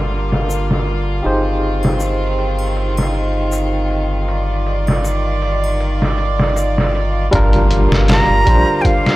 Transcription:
0.00 1.22 G1 medium
0.00 1.21 D3 medium
0.00 1.20 G3 medium
0.00 1.21 G3 medium
0.00 1.21 A#3 medium
0.00 1.20 D4 medium
0.00 1.21 F4 medium
0.00 7.29 F4 medium
0.00 1.22 A#4 medium
0.11 closed hi-hat medium
0.32 snare soft
0.49 closed hi-hat medium
0.49 shaker medium
0.71 snare soft
0.87 closed hi-hat medium
1.23 7.29 G1 medium
1.23 7.29 D#3 medium
1.23 4.26 C4 medium
1.23 7.28 D#4 medium
1.23 7.27 G4 medium
1.23 7.28 G#4 medium
1.23 7.29 C5 medium
1.23 closed hi-hat medium
1.46 closed hi-hat soft
1.63 closed hi-hat medium
1.83 snare soft
1.83 triangle soft
2.00 closed hi-hat medium
2.00 shaker medium
2.39 closed hi-hat medium
2.59 triangle medium
2.77 closed hi-hat medium
2.97 snare soft
2.97 triangle medium
3.15 closed hi-hat medium
3.52 closed hi-hat medium
3.52 shaker medium
3.91 closed hi-hat medium
4.28 7.30 D5 medium
4.28 closed hi-hat medium
4.67 closed hi-hat medium
4.87 snare soft
4.87 triangle soft
5.04 closed hi-hat medium
5.04 shaker medium
5.42 closed hi-hat medium
5.64 triangle soft
5.80 closed hi-hat medium
6.02 snare soft
6.18 closed hi-hat medium
6.39 snare soft
6.56 closed hi-hat medium
6.56 shaker medium
6.78 snare soft
6.95 closed hi-hat medium
7.31 7.87 G1 medium
7.31 9.15 D3 medium
7.31 8.42 G3 loud
7.31 9.15 G3 medium
7.31 9.15 A#3 medium
7.31 8.42 D4 medium
7.31 9.15 F4 medium
7.31 8.43 F4 medium
7.31 kick loud
7.31 closed hi-hat medium
7.31 impact medium
7.35 8.44 A#4 loud
7.53 closed hi-hat soft
7.71 closed hi-hat medium
7.91 8.24 G1 medium
7.91 snare medium
8.08 8.83 A#5 loud
8.08 snare loud
8.08 closed hi-hat medium
8.29 8.45 G1 medium
8.45 8.65 A#1 medium
8.45 9.15 G3 medium
8.45 9.15 D4 medium
8.45 9.15 F4 medium
8.45 kick loud
8.45 closed hi-hat medium
8.50 9.15 C5 loud
8.81 8.87 G5 medium
8.81 kick loud
8.81 closed hi-hat medium
8.86 9.15 F5 loud
9.06 snare medium

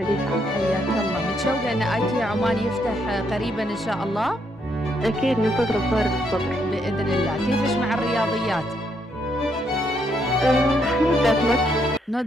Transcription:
0.02 0.49 C#2 medium
0.02 0.48 C#3 medium
0.02 0.16 A4 medium
0.02 0.58 F#5 medium
0.18 0.23 C#5 medium
0.30 0.43 A3 medium
0.30 0.43 E4 medium
0.30 0.36 B4 medium
0.45 0.58 D5 medium
0.58 1.05 C#2 medium
0.58 1.05 C#3 medium
0.58 0.72 C#5 medium
0.58 1.14 E5 medium
0.74 0.87 D5 medium
0.86 0.99 A3 medium
0.86 0.99 E4 medium
0.86 1.14 E5 medium
1.14 1.61 D2 medium
1.14 1.61 D3 medium
1.14 1.71 D5 medium
1.14 1.70 F#5 medium
1.43 1.56 F#3 medium
1.43 1.56 D4 medium
1.69 2.17 A1 medium
1.69 2.17 A2 medium
1.69 1.85 A4 medium
1.69 2.25 A5 medium
1.86 1.91 C#5 medium
1.99 2.12 F#3 medium
1.99 2.12 D4 medium
1.99 2.05 B4 medium
2.14 2.20 C#5 medium
2.25 2.80 G1 medium
2.25 2.80 G2 medium
2.25 2.80 G3 medium
2.25 3.39 D4 medium
2.25 2.84 B4 medium
2.25 2.54 G5 medium
2.53 2.61 E5 soft
2.82 3.41 B1 medium
2.82 3.41 B2 soft
2.82 3.41 F#3 soft
2.82 3.14 A4 medium
2.82 3.40 D5 soft
3.14 3.43 G4 medium
3.40 4.38 A1 soft
3.40 4.38 A2 soft
3.40 4.39 E3 soft
3.40 4.39 C#4 soft
3.40 4.01 E4 medium
3.40 4.27 C#5 soft
4.58 5.06 D2 medium
4.58 5.06 D3 medium
4.58 5.12 F#4 medium
4.85 4.94 D4 medium
4.85 4.91 D5 medium
5.01 5.16 E4 medium
5.01 5.07 E5 medium
5.14 5.62 A1 medium
5.14 5.62 A2 medium
5.14 5.43 F#4 medium
5.14 5.71 A4 medium
5.14 5.22 F#5 medium
5.42 5.52 G4 medium
5.42 5.70 G5 medium
5.69 6.17 B1 medium
5.69 6.16 B2 medium
5.69 6.26 D4 medium
5.69 5.98 F#4 medium
5.69 5.95 F#5 medium
5.96 6.26 F#4 medium
5.96 6.25 F#5 medium
6.25 6.73 F#1 medium
6.25 6.72 F#2 medium
6.25 6.33 E4 medium
6.25 6.81 F#4 medium
6.25 6.31 E5 medium
6.40 6.55 C#4 medium
6.40 6.45 C#5 medium
6.53 6.82 D4 medium
6.53 6.61 D5 medium
6.81 7.35 G1 medium
6.81 7.34 G2 medium
6.81 7.37 G4 medium
7.08 7.16 C#4 medium
7.08 7.22 C#5 medium
7.23 7.30 D4 medium
7.23 7.38 D5 medium
7.37 7.95 G#1 medium
7.37 7.94 G#2 medium
7.37 7.44 E4 medium
7.37 7.94 B4 medium
7.37 7.43 E5 loud
7.53 7.67 G#4 medium
7.53 7.58 G#5 medium
7.66 7.96 F4 medium
7.66 7.74 F5 medium
7.94 8.91 A1 medium
7.94 8.91 A2 medium
7.94 8.82 E4 medium
7.94 8.81 C#5 medium
7.94 8.80 E5 medium
9.10 9.65 D2 medium
9.10 9.64 D3 medium
9.10 9.65 B4 medium
9.40 9.47 D4 medium
9.40 9.53 D5 medium
9.53 9.61 E4 medium
9.53 9.59 E5 medium
9.67 10.26 C#2 medium
9.67 10.25 C#3 medium
9.67 9.97 F#4 medium
9.67 10.26 A4 medium
9.67 9.95 F#5 medium
9.96 10.12 G4 medium
9.96 10.11 G5 medium
10.12 10.26 E4 medium
10.12 10.25 E5 medium
10.24 10.82 B1 medium
10.24 10.81 B2 medium
10.24 10.40 F#4 medium
10.24 10.82 D5 medium
10.24 10.39 F#5 loud
10.41 10.46 G4 medium
10.41 10.55 G5 loud
10.55 10.60 F#4 medium
10.55 10.60 F#5 medium
10.68 10.74 D4 medium
10.68 10.75 D5 medium
10.80 11.38 C#2 medium
10.80 11.37 C#3 medium
10.80 11.09 E4 medium
10.80 11.37 B4 medium
10.80 10.91 E5 loud
11.10 11.38 D4 medium
11.10 11.38 D5 loud
11.37 11.94 D2 medium
11.37 11.93 D3 medium
11.37 11.66 F#4 medium
11.37 11.93 A4 medium
11.37 11.67 F#5 loud
11.67 11.94 E4 medium
11.67 11.95 E5 medium
11.94 11.97 D#3 medium

